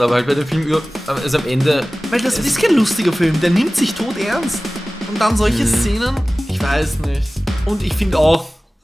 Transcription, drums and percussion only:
0.08 kick, snare, closed hi-hat, high conga
0.19 closed hi-hat
0.30 snare, open hi-hat, high conga
0.41 closed hi-hat
0.52 kick, snare, closed hi-hat
0.63 closed hi-hat
0.73 kick, snare, open hi-hat
0.84 closed hi-hat
0.95 kick, snare, closed hi-hat
1.06 closed hi-hat
1.17 snare, open hi-hat
1.28 closed hi-hat
1.39 kick, snare, closed hi-hat
1.49 closed hi-hat
1.60 snare, open hi-hat
1.71 closed hi-hat, high conga
1.82 kick, snare, closed hi-hat
1.93 snare, closed hi-hat
2.04 snare, open hi-hat, high conga
2.15 snare, closed hi-hat
2.26 kick, snare, closed hi-hat
2.36 snare, closed hi-hat
2.47 snare, open hi-hat
2.58 snare, closed hi-hat
2.69 kick, snare, closed hi-hat
2.80 snare, closed hi-hat
2.91 snare, open hi-hat
3.02 snare, closed hi-hat
3.13 kick, snare, closed hi-hat
3.23 snare, closed hi-hat
3.34 snare, open hi-hat, high conga
3.45 snare, closed hi-hat
3.56 kick, snare, closed hi-hat, high conga
3.67 snare, closed hi-hat
3.78 snare, open hi-hat, high conga
3.89 snare, closed hi-hat
4.00 kick, snare, closed hi-hat
4.10 snare, closed hi-hat
4.21 kick, snare, open hi-hat
4.32 snare, closed hi-hat
4.43 kick, snare, closed hi-hat
4.54 snare, closed hi-hat
4.65 snare, open hi-hat
4.76 snare, closed hi-hat
4.87 snare
5.01 snare
5.16 snare
5.30 kick, closed hi-hat, crash
5.41 closed hi-hat
5.52 open hi-hat
5.63 closed hi-hat
5.73 kick, snare, closed hi-hat
5.84 closed hi-hat
5.95 open hi-hat
6.06 closed hi-hat
6.17 kick, closed hi-hat
6.28 snare, closed hi-hat
6.39 open hi-hat, high conga
6.50 closed hi-hat
6.60 kick, snare, closed hi-hat
6.71 closed hi-hat, high conga
6.82 open hi-hat
6.93 closed hi-hat
7.04 kick, closed hi-hat
7.15 closed hi-hat
7.26 open hi-hat
7.37 closed hi-hat
7.47 kick, snare, closed hi-hat
7.58 closed hi-hat
7.69 open hi-hat
7.80 closed hi-hat
7.91 kick, closed hi-hat
8.02 snare, closed hi-hat
8.13 kick, open hi-hat, high conga
8.24 closed hi-hat, high conga

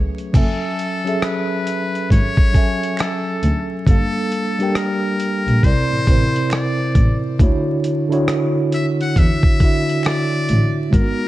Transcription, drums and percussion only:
0.18 closed hi-hat
0.34 kick, closed hi-hat, crash
0.79 closed hi-hat
1.07 closed hi-hat
1.22 finger snap, cross-stick, closed hi-hat
1.67 closed hi-hat
1.95 closed hi-hat
2.10 kick, closed hi-hat
2.37 kick
2.54 kick, closed hi-hat
2.83 closed hi-hat
2.97 finger snap, cross-stick, closed hi-hat
3.43 closed hi-hat
3.87 kick, closed hi-hat
4.32 closed hi-hat
4.60 closed hi-hat
4.75 finger snap, cross-stick, closed hi-hat
5.20 closed hi-hat
5.48 closed hi-hat
5.63 kick, closed hi-hat
6.07 kick, closed hi-hat
6.36 closed hi-hat
6.50 finger snap, cross-stick, closed hi-hat
6.95 kick, closed hi-hat
7.39 kick, closed hi-hat
7.84 closed hi-hat
8.12 closed hi-hat
8.28 finger snap, cross-stick, closed hi-hat
8.72 closed hi-hat
9.01 closed hi-hat
9.16 kick, closed hi-hat
9.43 kick
9.60 kick, closed hi-hat
9.89 closed hi-hat
10.03 finger snap, cross-stick, closed hi-hat
10.49 closed hi-hat
10.93 kick, closed hi-hat

